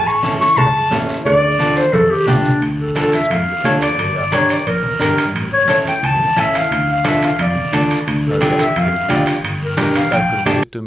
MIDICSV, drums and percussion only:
0, 0, Header, 1, 2, 480
1, 0, Start_track
1, 0, Key_signature, -1, "minor"
1, 0, Tempo, 340716
1, 1775, Time_signature, 4, 2, 24, 8
1, 14983, End_track
2, 0, Start_track
2, 0, Title_t, "Drums"
2, 322, Note_on_c, 9, 63, 89
2, 339, Note_on_c, 9, 73, 78
2, 463, Note_off_c, 9, 63, 0
2, 480, Note_off_c, 9, 73, 0
2, 583, Note_on_c, 9, 73, 80
2, 724, Note_off_c, 9, 73, 0
2, 797, Note_on_c, 9, 63, 38
2, 797, Note_on_c, 9, 64, 92
2, 818, Note_on_c, 9, 56, 92
2, 824, Note_on_c, 9, 74, 72
2, 938, Note_off_c, 9, 63, 0
2, 938, Note_off_c, 9, 64, 0
2, 959, Note_off_c, 9, 56, 0
2, 964, Note_off_c, 9, 74, 0
2, 1275, Note_on_c, 9, 63, 75
2, 1288, Note_on_c, 9, 73, 72
2, 1299, Note_on_c, 9, 66, 76
2, 1416, Note_off_c, 9, 63, 0
2, 1429, Note_off_c, 9, 73, 0
2, 1440, Note_off_c, 9, 66, 0
2, 1535, Note_on_c, 9, 73, 73
2, 1676, Note_off_c, 9, 73, 0
2, 1757, Note_on_c, 9, 63, 37
2, 1776, Note_on_c, 9, 74, 77
2, 1781, Note_on_c, 9, 56, 111
2, 1898, Note_off_c, 9, 63, 0
2, 1916, Note_off_c, 9, 74, 0
2, 1922, Note_off_c, 9, 56, 0
2, 2240, Note_on_c, 9, 63, 93
2, 2248, Note_on_c, 9, 73, 80
2, 2381, Note_off_c, 9, 63, 0
2, 2389, Note_off_c, 9, 73, 0
2, 2480, Note_on_c, 9, 73, 78
2, 2621, Note_off_c, 9, 73, 0
2, 2723, Note_on_c, 9, 63, 98
2, 2724, Note_on_c, 9, 74, 78
2, 2742, Note_on_c, 9, 56, 87
2, 2864, Note_off_c, 9, 63, 0
2, 2865, Note_off_c, 9, 74, 0
2, 2883, Note_off_c, 9, 56, 0
2, 3204, Note_on_c, 9, 64, 106
2, 3207, Note_on_c, 9, 73, 77
2, 3218, Note_on_c, 9, 66, 73
2, 3345, Note_off_c, 9, 64, 0
2, 3348, Note_off_c, 9, 73, 0
2, 3359, Note_off_c, 9, 66, 0
2, 3433, Note_on_c, 9, 73, 72
2, 3449, Note_on_c, 9, 64, 87
2, 3574, Note_off_c, 9, 73, 0
2, 3590, Note_off_c, 9, 64, 0
2, 3685, Note_on_c, 9, 74, 64
2, 3694, Note_on_c, 9, 65, 57
2, 3826, Note_off_c, 9, 74, 0
2, 3835, Note_off_c, 9, 65, 0
2, 3925, Note_on_c, 9, 63, 27
2, 4066, Note_off_c, 9, 63, 0
2, 4156, Note_on_c, 9, 73, 69
2, 4167, Note_on_c, 9, 63, 81
2, 4175, Note_on_c, 9, 65, 62
2, 4297, Note_off_c, 9, 73, 0
2, 4308, Note_off_c, 9, 63, 0
2, 4315, Note_off_c, 9, 65, 0
2, 4399, Note_on_c, 9, 73, 62
2, 4412, Note_on_c, 9, 65, 59
2, 4416, Note_on_c, 9, 63, 57
2, 4539, Note_off_c, 9, 73, 0
2, 4553, Note_off_c, 9, 65, 0
2, 4556, Note_off_c, 9, 63, 0
2, 4643, Note_on_c, 9, 74, 68
2, 4656, Note_on_c, 9, 63, 28
2, 4663, Note_on_c, 9, 65, 62
2, 4784, Note_off_c, 9, 74, 0
2, 4797, Note_off_c, 9, 63, 0
2, 4803, Note_off_c, 9, 65, 0
2, 5130, Note_on_c, 9, 63, 65
2, 5130, Note_on_c, 9, 73, 67
2, 5145, Note_on_c, 9, 65, 55
2, 5145, Note_on_c, 9, 66, 65
2, 5271, Note_off_c, 9, 63, 0
2, 5271, Note_off_c, 9, 73, 0
2, 5286, Note_off_c, 9, 65, 0
2, 5286, Note_off_c, 9, 66, 0
2, 5367, Note_on_c, 9, 73, 66
2, 5386, Note_on_c, 9, 65, 67
2, 5508, Note_off_c, 9, 73, 0
2, 5527, Note_off_c, 9, 65, 0
2, 5616, Note_on_c, 9, 74, 61
2, 5623, Note_on_c, 9, 65, 63
2, 5757, Note_off_c, 9, 74, 0
2, 5763, Note_off_c, 9, 65, 0
2, 5851, Note_on_c, 9, 63, 30
2, 5992, Note_off_c, 9, 63, 0
2, 6088, Note_on_c, 9, 63, 89
2, 6090, Note_on_c, 9, 73, 70
2, 6104, Note_on_c, 9, 65, 65
2, 6229, Note_off_c, 9, 63, 0
2, 6231, Note_off_c, 9, 73, 0
2, 6245, Note_off_c, 9, 65, 0
2, 6326, Note_on_c, 9, 73, 71
2, 6343, Note_on_c, 9, 65, 58
2, 6467, Note_off_c, 9, 73, 0
2, 6484, Note_off_c, 9, 65, 0
2, 6560, Note_on_c, 9, 74, 64
2, 6568, Note_on_c, 9, 63, 27
2, 6579, Note_on_c, 9, 65, 61
2, 6701, Note_off_c, 9, 74, 0
2, 6709, Note_off_c, 9, 63, 0
2, 6720, Note_off_c, 9, 65, 0
2, 6805, Note_on_c, 9, 63, 69
2, 6946, Note_off_c, 9, 63, 0
2, 7035, Note_on_c, 9, 63, 76
2, 7055, Note_on_c, 9, 73, 66
2, 7070, Note_on_c, 9, 65, 61
2, 7176, Note_off_c, 9, 63, 0
2, 7196, Note_off_c, 9, 73, 0
2, 7211, Note_off_c, 9, 65, 0
2, 7292, Note_on_c, 9, 73, 61
2, 7302, Note_on_c, 9, 65, 68
2, 7433, Note_off_c, 9, 73, 0
2, 7443, Note_off_c, 9, 65, 0
2, 7528, Note_on_c, 9, 74, 67
2, 7547, Note_on_c, 9, 65, 59
2, 7669, Note_off_c, 9, 74, 0
2, 7688, Note_off_c, 9, 65, 0
2, 7765, Note_on_c, 9, 63, 30
2, 7905, Note_off_c, 9, 63, 0
2, 7997, Note_on_c, 9, 73, 67
2, 7998, Note_on_c, 9, 63, 84
2, 8031, Note_on_c, 9, 65, 68
2, 8137, Note_off_c, 9, 73, 0
2, 8139, Note_off_c, 9, 63, 0
2, 8172, Note_off_c, 9, 65, 0
2, 8237, Note_on_c, 9, 63, 58
2, 8248, Note_on_c, 9, 73, 66
2, 8275, Note_on_c, 9, 65, 54
2, 8378, Note_off_c, 9, 63, 0
2, 8389, Note_off_c, 9, 73, 0
2, 8416, Note_off_c, 9, 65, 0
2, 8483, Note_on_c, 9, 74, 68
2, 8484, Note_on_c, 9, 63, 32
2, 8504, Note_on_c, 9, 65, 63
2, 8624, Note_off_c, 9, 74, 0
2, 8625, Note_off_c, 9, 63, 0
2, 8645, Note_off_c, 9, 65, 0
2, 8725, Note_on_c, 9, 63, 69
2, 8866, Note_off_c, 9, 63, 0
2, 8965, Note_on_c, 9, 63, 71
2, 8966, Note_on_c, 9, 73, 67
2, 8988, Note_on_c, 9, 65, 63
2, 9106, Note_off_c, 9, 63, 0
2, 9107, Note_off_c, 9, 73, 0
2, 9129, Note_off_c, 9, 65, 0
2, 9213, Note_on_c, 9, 73, 68
2, 9230, Note_on_c, 9, 65, 66
2, 9353, Note_off_c, 9, 73, 0
2, 9371, Note_off_c, 9, 65, 0
2, 9450, Note_on_c, 9, 74, 69
2, 9468, Note_on_c, 9, 65, 61
2, 9591, Note_off_c, 9, 74, 0
2, 9609, Note_off_c, 9, 65, 0
2, 9686, Note_on_c, 9, 63, 29
2, 9827, Note_off_c, 9, 63, 0
2, 9925, Note_on_c, 9, 63, 92
2, 9932, Note_on_c, 9, 73, 69
2, 9938, Note_on_c, 9, 65, 61
2, 10066, Note_off_c, 9, 63, 0
2, 10073, Note_off_c, 9, 73, 0
2, 10079, Note_off_c, 9, 65, 0
2, 10163, Note_on_c, 9, 63, 57
2, 10174, Note_on_c, 9, 73, 71
2, 10180, Note_on_c, 9, 65, 57
2, 10303, Note_off_c, 9, 63, 0
2, 10315, Note_off_c, 9, 73, 0
2, 10321, Note_off_c, 9, 65, 0
2, 10407, Note_on_c, 9, 63, 32
2, 10413, Note_on_c, 9, 74, 70
2, 10414, Note_on_c, 9, 65, 65
2, 10548, Note_off_c, 9, 63, 0
2, 10554, Note_off_c, 9, 74, 0
2, 10555, Note_off_c, 9, 65, 0
2, 10644, Note_on_c, 9, 63, 69
2, 10784, Note_off_c, 9, 63, 0
2, 10889, Note_on_c, 9, 63, 73
2, 10893, Note_on_c, 9, 65, 63
2, 10893, Note_on_c, 9, 73, 62
2, 11030, Note_off_c, 9, 63, 0
2, 11034, Note_off_c, 9, 65, 0
2, 11034, Note_off_c, 9, 73, 0
2, 11134, Note_on_c, 9, 73, 67
2, 11143, Note_on_c, 9, 65, 61
2, 11275, Note_off_c, 9, 73, 0
2, 11284, Note_off_c, 9, 65, 0
2, 11370, Note_on_c, 9, 74, 66
2, 11380, Note_on_c, 9, 65, 61
2, 11511, Note_off_c, 9, 74, 0
2, 11521, Note_off_c, 9, 65, 0
2, 11610, Note_on_c, 9, 63, 29
2, 11751, Note_off_c, 9, 63, 0
2, 11843, Note_on_c, 9, 63, 86
2, 11855, Note_on_c, 9, 73, 69
2, 11857, Note_on_c, 9, 65, 60
2, 11984, Note_off_c, 9, 63, 0
2, 11996, Note_off_c, 9, 73, 0
2, 11998, Note_off_c, 9, 65, 0
2, 12086, Note_on_c, 9, 73, 72
2, 12090, Note_on_c, 9, 63, 61
2, 12103, Note_on_c, 9, 65, 61
2, 12227, Note_off_c, 9, 73, 0
2, 12230, Note_off_c, 9, 63, 0
2, 12244, Note_off_c, 9, 65, 0
2, 12327, Note_on_c, 9, 74, 58
2, 12335, Note_on_c, 9, 63, 31
2, 12344, Note_on_c, 9, 65, 56
2, 12468, Note_off_c, 9, 74, 0
2, 12476, Note_off_c, 9, 63, 0
2, 12485, Note_off_c, 9, 65, 0
2, 12806, Note_on_c, 9, 73, 65
2, 12814, Note_on_c, 9, 63, 67
2, 12822, Note_on_c, 9, 65, 63
2, 12947, Note_off_c, 9, 73, 0
2, 12955, Note_off_c, 9, 63, 0
2, 12963, Note_off_c, 9, 65, 0
2, 13047, Note_on_c, 9, 73, 66
2, 13060, Note_on_c, 9, 65, 66
2, 13188, Note_off_c, 9, 73, 0
2, 13201, Note_off_c, 9, 65, 0
2, 13288, Note_on_c, 9, 74, 67
2, 13307, Note_on_c, 9, 65, 63
2, 13429, Note_off_c, 9, 74, 0
2, 13448, Note_off_c, 9, 65, 0
2, 13542, Note_on_c, 9, 63, 30
2, 13683, Note_off_c, 9, 63, 0
2, 13767, Note_on_c, 9, 63, 90
2, 13770, Note_on_c, 9, 73, 67
2, 13775, Note_on_c, 9, 65, 60
2, 13908, Note_off_c, 9, 63, 0
2, 13910, Note_off_c, 9, 73, 0
2, 13916, Note_off_c, 9, 65, 0
2, 14007, Note_on_c, 9, 73, 69
2, 14019, Note_on_c, 9, 63, 60
2, 14024, Note_on_c, 9, 65, 61
2, 14148, Note_off_c, 9, 73, 0
2, 14159, Note_off_c, 9, 63, 0
2, 14165, Note_off_c, 9, 65, 0
2, 14253, Note_on_c, 9, 74, 67
2, 14256, Note_on_c, 9, 65, 62
2, 14260, Note_on_c, 9, 63, 31
2, 14394, Note_off_c, 9, 74, 0
2, 14397, Note_off_c, 9, 65, 0
2, 14401, Note_off_c, 9, 63, 0
2, 14733, Note_on_c, 9, 63, 67
2, 14741, Note_on_c, 9, 65, 68
2, 14741, Note_on_c, 9, 66, 61
2, 14742, Note_on_c, 9, 73, 65
2, 14873, Note_off_c, 9, 63, 0
2, 14882, Note_off_c, 9, 65, 0
2, 14882, Note_off_c, 9, 66, 0
2, 14883, Note_off_c, 9, 73, 0
2, 14983, End_track
0, 0, End_of_file